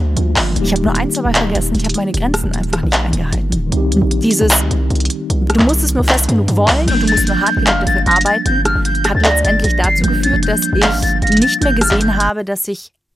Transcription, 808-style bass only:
0.00 0.16 D2 loud
0.17 0.36 D2 loud
0.36 0.55 G1 loud
0.56 0.85 D#1 loud
0.86 1.05 D#1 loud
1.25 1.46 D#1 loud
1.45 1.54 D1 loud
1.55 1.74 D#1 loud
1.75 1.94 D#1 loud
2.14 2.42 D#1 loud
2.44 2.82 D#1 loud
2.83 3.12 A#1 loud
3.13 3.32 D#1 loud
3.32 3.51 G1 loud
3.52 3.71 D#1 loud
3.72 3.93 C2 loud
3.92 4.01 D#2 loud
4.02 4.21 A#1 loud
4.41 4.62 C2 loud
4.61 4.70 D2 loud
4.71 4.90 C2 loud
4.90 5.09 C2 loud
5.30 5.58 C2 loud
5.60 5.97 C2 loud
5.99 6.27 C2 loud
6.29 6.47 G2 loud
6.48 6.67 G2 loud
6.68 6.87 C2 loud
6.88 7.16 G1 loud
7.17 7.36 G1 loud
7.57 7.78 G1 loud
7.77 7.86 F1 loud
7.86 8.05 G1 loud
8.06 8.25 G1 loud
8.46 8.74 G1 loud
8.75 9.13 G1 loud
9.15 9.43 D2 loud
9.44 9.63 G1 loud
9.64 9.83 A#1 loud
9.84 10.03 G1 loud
10.04 10.25 G1 loud
10.23 10.33 A#1 loud
10.33 10.52 F1 loud
10.73 10.94 G1 loud
10.92 11.02 A1 medium
11.02 11.21 G1 loud
11.22 11.41 G1 loud
11.61 11.90 G1 loud
11.91 12.29 G1 loud

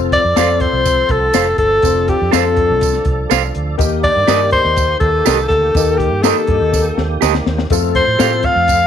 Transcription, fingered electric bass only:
0.00 0.17 F1 medium
0.25 0.34 F2 medium
0.37 0.66 F2 medium
0.73 1.02 C2 medium
1.10 1.29 C2 medium
1.35 1.54 F1 medium
1.58 1.78 G1 medium
1.83 2.12 F1 loud
2.22 2.31 F2 medium
2.33 2.72 F2 medium
2.70 2.99 C2 medium
3.05 3.25 C2 medium
3.31 3.50 C2 medium
3.56 3.75 D2 medium
3.80 4.08 D#2 loud
4.16 4.26 G2 medium
4.28 4.57 G2 medium
4.65 4.94 D#2 medium
5.01 5.21 D#2 medium
5.26 5.45 C2 medium
5.50 5.69 D2 medium
5.75 6.13 D#2 loud
6.13 6.32 G2 medium
6.49 6.58 G2 medium
6.61 6.90 D#2 medium
6.98 7.17 D#2 medium
7.22 7.41 D2 medium
7.46 7.66 D#2 medium
7.71 7.99 F2 medium
8.07 8.17 A2 medium
8.20 8.48 A2 medium
8.56 8.85 F2 medium

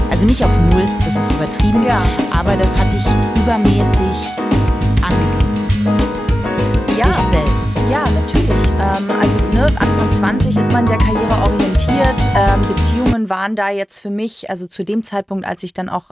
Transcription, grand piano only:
0.00 0.21 G#3 medium
0.00 0.22 A#3 medium
0.00 0.21 B3 medium
0.00 0.22 D#4 medium
0.00 0.22 G#4 loud
0.41 0.94 G#3 medium
0.41 0.95 A#3 medium
0.41 0.95 B3 medium
0.41 0.95 D#4 medium
0.41 0.95 G#4 medium
0.41 0.71 F#5 medium
0.72 1.00 G#5 medium
1.02 1.56 F#5 medium
1.15 1.57 G#3 medium
1.15 1.57 A#3 medium
1.15 1.57 B3 medium
1.15 1.57 D#4 medium
1.15 1.57 G#4 medium
1.60 1.88 G#5 medium
1.74 2.27 G#3 medium
1.74 2.27 A#3 medium
1.74 2.27 B3 medium
1.74 2.27 D#4 medium
1.74 2.27 G#4 medium
1.89 2.44 F#5 medium
2.45 2.89 G#3 medium
2.45 2.90 A#3 medium
2.45 2.90 B3 medium
2.45 2.90 D#4 medium
2.45 2.90 F#4 medium
2.78 3.06 F#5 medium
3.05 3.59 G#3 medium
3.05 3.59 A#3 medium
3.05 3.59 B3 medium
3.05 3.59 D#4 medium
3.05 3.59 F#4 medium
3.05 3.35 G#5 medium
3.38 3.92 F#5 medium
3.79 4.21 G#3 medium
3.79 4.21 A#3 medium
3.79 4.21 B3 medium
3.79 4.21 D#4 medium
3.79 4.21 F#4 medium
3.97 4.24 G#5 medium
4.26 4.79 F#5 medium
4.37 4.90 G#3 medium
4.37 4.90 A#3 medium
4.37 4.91 B3 medium
4.37 4.91 D#4 medium
4.37 4.91 F#4 medium
5.10 5.64 G#3 medium
5.10 5.64 A#3 medium
5.10 5.64 B3 medium
5.10 5.64 D#4 medium
5.10 5.64 G#4 medium
5.86 6.27 G#3 medium
5.86 6.27 A#3 medium
5.86 6.27 B3 medium
5.86 6.27 D#4 medium
5.86 6.16 G#4 medium
5.86 6.00 D#5 medium
6.01 6.16 B4 medium
6.18 6.30 G#4 medium
6.30 6.45 A#4 medium
6.43 6.96 G#3 medium
6.43 6.97 A#3 medium
6.43 6.97 B3 medium
6.43 6.97 D#4 medium
6.43 6.97 F#4 medium
6.43 6.59 C#5 medium
6.59 6.74 B4 medium
6.76 6.88 C5 medium
6.89 7.04 C#5 medium
7.05 7.17 F#5 medium
7.17 7.60 G#3 medium
7.17 7.60 A#3 medium
7.17 7.60 B3 medium
7.17 7.60 D#4 medium
7.17 7.60 F#4 medium
7.17 7.33 A#5 loud
7.36 8.78 C#6 medium
7.75 8.29 G#3 medium
7.75 8.29 A#3 medium
7.75 8.29 B3 medium
7.75 8.29 D#4 medium
7.75 8.29 G#4 medium
8.50 8.91 G#3 medium
8.50 8.91 A#3 medium
8.50 8.91 B3 medium
8.50 8.92 D#4 medium
8.50 8.91 F#4 medium
9.08 9.61 G#3 medium
9.08 9.61 A#3 medium
9.08 9.61 B3 medium
9.08 9.62 D#4 medium
9.08 9.61 G#4 loud
9.81 10.34 G#3 medium
9.81 10.35 A#3 medium
9.81 10.35 B3 medium
9.81 10.35 D#4 medium
9.81 10.35 G#4 medium
10.56 10.97 G#3 medium
10.56 10.97 A#3 medium
10.56 10.97 B3 medium
10.56 10.98 D#4 medium
10.56 10.98 F#4 medium
10.86 10.99 C#6 medium
11.00 11.16 B5 medium
11.15 11.68 G#3 medium
11.15 11.67 A#3 medium
11.15 11.67 B3 medium
11.15 11.68 D#4 medium
11.15 11.68 G#4 medium
11.15 11.29 G#5 medium
11.30 11.45 D#5 medium
11.47 11.59 B4 medium
11.60 11.75 A#4 medium
11.76 11.88 D#5 medium
11.88 12.31 G#3 medium
11.88 12.31 A#3 medium
11.88 12.31 B3 medium
11.88 12.31 D#4 medium
11.88 12.32 G#4 medium
11.88 11.98 F#5 medium
11.99 12.08 A#5 medium
12.09 12.18 G#5 medium
12.21 12.35 F#5 medium
12.35 12.42 B5 medium
12.47 13.00 G#3 medium
12.47 13.00 A#3 medium
12.47 13.01 B3 medium
12.47 13.01 D#4 medium
12.47 13.01 G#4 medium

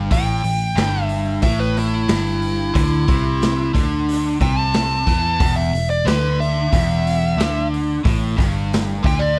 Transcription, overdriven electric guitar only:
0.11 0.42 A2 medium
0.44 0.70 A2 medium
0.76 1.42 G2 loud
1.42 2.08 A2 medium
2.08 2.74 G2 medium
2.74 3.07 D3 medium
3.08 3.73 C3 medium
3.74 4.39 D3 loud
4.41 5.06 C3 medium
5.07 5.39 E3 loud
5.39 5.71 E2 medium
5.73 5.99 E2 medium
6.05 6.70 D3 loud
6.72 7.37 E2 loud
7.38 8.03 D3 medium
8.03 8.35 A2 medium
8.36 9.01 G2 medium
9.03 9.39 D3 loud

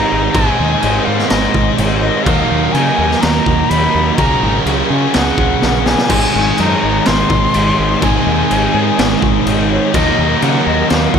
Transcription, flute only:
0.00 0.34 A#5 loud
0.33 1.06 G#5 loud
1.05 1.30 F5 medium
1.28 1.71 D#5 loud
2.00 2.25 D#5 medium
2.23 2.74 F5 loud
2.72 3.23 G#5 loud
3.21 3.71 A#5 loud
3.69 4.16 B5 loud
4.17 4.60 A#5 loud
4.90 5.16 G#5 medium
5.14 5.88 F#5 medium
5.86 6.62 G#5 loud
6.60 7.08 A#5 loud
7.06 8.05 C6 loud
8.03 9.44 G#5 loud
9.71 9.96 C#5 medium
9.94 10.44 D#5 medium
10.43 10.69 F#5 medium
10.68 10.91 D#5 medium
10.89 11.16 F5 loud
11.15 11.19 F#5 loud

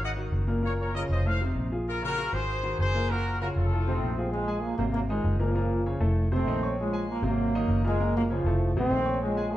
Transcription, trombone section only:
3.86 4.30 A3 medium
3.86 4.29 C4 loud
4.31 4.61 F3 medium
4.31 4.60 G#3 loud
4.61 4.78 F3 medium
4.61 4.75 A#3 medium
4.76 4.86 F#3 medium
4.76 4.84 A#3 medium
4.92 5.02 F#3 medium
4.92 4.99 A#3 loud
5.07 5.37 F3 medium
5.07 5.36 G#3 medium
5.39 5.97 C#3 medium
5.39 5.96 F3 medium
6.33 6.75 A3 medium
6.33 6.75 C4 loud
6.79 7.07 F3 medium
6.79 7.07 G#3 loud
7.09 7.23 F3 medium
7.09 7.23 A#3 loud
7.25 7.81 F#3 medium
7.25 7.81 A#3 loud
7.86 8.13 F3 medium
7.86 8.14 G#3 loud
8.16 8.23 F#3 medium
8.16 8.23 A#3 loud
8.31 8.59 C#3 medium
8.31 8.73 F3 medium
8.77 9.20 A3 medium
8.77 9.19 C4 loud
9.22 9.51 F3 medium
9.22 9.51 G#3 loud

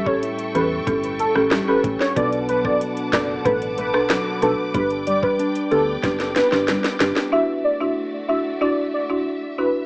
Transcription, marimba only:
0.06 0.51 C#4 medium
0.06 0.51 G4 medium
0.06 0.51 A4 medium
0.55 0.85 C#4 medium
0.55 0.85 G4 medium
0.55 0.85 A4 medium
0.87 1.02 C#4 medium
0.87 1.02 G4 medium
0.87 1.02 A4 loud
1.36 1.51 C#4 medium
1.36 1.51 G4 medium
1.36 1.51 A4 medium
1.68 1.83 C#4 medium
1.68 1.83 G4 medium
1.68 1.83 A4 medium
2.16 2.61 D4 loud
2.16 2.61 A4 medium
2.16 2.61 B4 loud
2.65 3.09 D4 medium
2.65 3.09 A4 medium
2.65 3.10 B4 medium
3.13 3.43 D4 medium
3.13 3.43 A4 medium
3.13 3.43 B4 medium
3.45 3.60 D4 loud
3.45 3.60 A4 medium
3.45 3.61 B4 loud
3.94 4.09 D4 medium
3.94 4.09 A4 medium
3.94 4.09 B4 medium
4.42 4.57 D4 medium
4.42 4.57 A4 medium
4.42 4.57 B4 medium
4.74 5.19 D4 loud
4.74 5.19 G4 medium
4.74 5.19 B4 loud
5.22 5.67 D4 medium
5.22 5.67 G4 medium
5.22 5.67 B4 medium
5.71 6.01 D4 medium
5.71 6.01 G4 medium
5.71 6.01 B4 medium
6.03 6.18 D4 medium
6.03 6.18 G4 medium
6.03 6.19 B4 loud
6.52 6.67 D4 medium
6.52 6.67 G4 medium
6.52 6.67 B4 medium
7.00 7.15 D4 medium
7.00 7.15 G4 medium
7.00 7.15 B4 medium
7.32 7.47 D4 medium
7.32 7.47 E4 medium
7.32 7.48 F#4 loud
7.81 7.96 D4 medium
7.81 7.96 E4 medium
7.81 7.96 F#4 medium
8.29 8.44 D4 medium
8.29 8.44 E4 medium
8.29 8.44 F#4 medium
8.61 8.76 D4 medium
8.61 8.76 E4 medium
8.61 8.77 F#4 medium
9.10 9.54 D4 medium
9.10 9.54 E4 medium
9.10 9.55 F#4 medium
9.58 9.86 D4 medium
9.58 9.86 E4 medium
9.58 9.86 F#4 medium

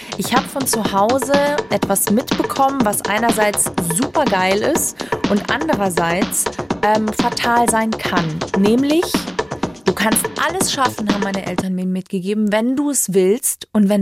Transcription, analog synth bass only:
0.12 0.20 G1 medium
0.24 0.32 G1 medium
0.36 0.44 G1 loud
0.61 0.68 G1 medium
0.73 0.81 G1 medium
0.85 0.93 G1 loud
1.09 1.17 G2 medium
1.22 1.29 G1 medium
1.34 1.42 G1 loud
1.46 1.54 F1 medium
1.58 1.66 G1 loud
1.71 1.78 G1 medium
1.83 1.90 G1 loud
2.07 2.15 G1 medium
2.20 2.27 F1 medium
2.31 2.39 G1 loud
2.56 2.64 G1 medium
2.68 2.76 G1 medium
2.80 2.88 D2 loud
3.05 3.12 D1 loud
3.17 3.25 D2 medium
3.29 3.37 D2 loud
3.41 3.49 A1 medium
3.53 3.61 D2 loud
3.66 3.73 D2 medium
3.78 3.86 D2 loud
4.02 4.10 D2 medium
4.15 4.22 D2 medium
4.26 4.34 D2 loud
4.51 4.59 D2 medium
4.63 4.71 D2 medium
4.75 4.83 D2 loud
5.00 5.08 D1 loud
5.12 5.20 D2 medium
5.24 5.32 D2 loud
5.37 5.44 A1 medium
5.48 5.56 D2 loud
5.61 5.68 D2 medium
5.73 5.81 D2 loud
5.97 6.05 D2 medium
6.10 6.17 D2 medium
6.22 6.29 D2 loud
6.46 6.54 D2 medium
6.59 6.66 D2 medium
6.70 6.78 D2 loud
6.95 7.03 D1 loud
7.07 7.15 D2 medium
7.19 7.27 D2 loud
7.32 7.39 A1 medium
7.44 7.51 D2 loud
7.56 7.64 D2 medium
7.68 7.76 D2 loud
7.92 8.00 D2 medium
8.05 8.12 D2 medium
8.17 8.25 D2 loud
8.41 8.49 D2 medium
8.54 8.61 D2 medium
8.66 8.73 D2 loud
8.90 8.98 D1 medium
9.02 9.10 D2 medium
9.14 9.22 D2 loud
9.27 9.34 A1 medium
9.39 9.47 D2 loud
9.51 9.59 D2 medium
9.63 9.71 D2 loud
9.88 9.95 D2 medium
10.00 10.07 D1 medium
10.12 10.20 D2 loud
10.36 10.44 D1 medium
10.49 10.56 D2 medium
10.61 10.69 A1 loud
10.85 10.93 A2 medium
10.98 11.05 A1 medium
11.09 11.17 A1 loud
11.22 11.29 G1 medium
11.34 11.42 A1 medium
11.46 11.54 A1 medium
11.58 11.62 A1 loud

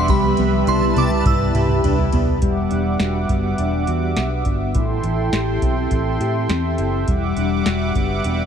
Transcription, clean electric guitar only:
0.00 0.37 B3 medium
0.00 0.14 D4 medium
0.08 2.42 G3 medium
0.08 1.54 G4 medium
0.38 0.96 B3 medium
0.67 1.25 E4 medium
0.96 2.12 B3 medium
1.25 1.83 E4 medium
1.54 3.00 G4 medium
1.84 1.99 D4 medium
1.99 2.48 E4 medium
2.13 3.29 B3 medium
2.42 4.74 G3 medium
2.71 3.57 D4 medium
3.00 3.86 F#4 medium
3.29 4.15 B3 soft
3.58 4.44 D4 medium
3.87 4.81 F#4 medium
4.17 4.81 B3 medium
4.46 4.81 D4 medium
4.74 7.07 E3 medium
5.03 5.90 E4 medium
5.33 6.20 G4 medium
5.62 6.48 C4 soft
5.91 6.78 E4 medium
6.20 7.66 G4 medium
6.49 7.13 C4 medium
6.78 7.37 E4 medium
7.08 8.46 G3 medium
7.37 8.23 D4 medium
7.66 8.46 F#4 medium
7.95 8.46 B3 soft
8.25 8.46 D4 medium

